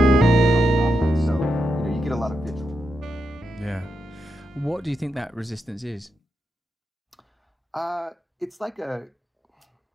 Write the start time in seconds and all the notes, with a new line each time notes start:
Already playing: C2 G#3 A#3 C4 E4 G#4 D#5
0.21 A#1 A#4
1.01 D#2
1.39 D2 E3 F#3 A3 C4
1.44 D4
3.03 D4
3.41 G#1 E4
3.79 G1 D3 F3 G3 F4
3.84 A#3 D4
5.01 F1
5.81 G#1